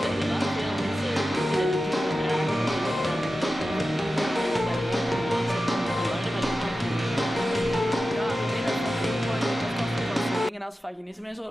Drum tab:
RD |xxxxxxxx|xxxxxxxx|xxxxxxxx|xxxxxxxx|
HH |p------o|p------o|p------o|p------o|
SD |--oo--o-|--o---o-|--o---o-|--o---o-|
BD |oo-oo---|oo-o----|oo-ooo--|oo-o----|

RD |xxxxxxxx|xxxxxxxx|xxxxxxxx|
HH |p------o|p------o|p------o|
SD |--oo--o-|--oo--o-|--o---o-|
BD |oo-oo---|oo-o----|oo-ooo--|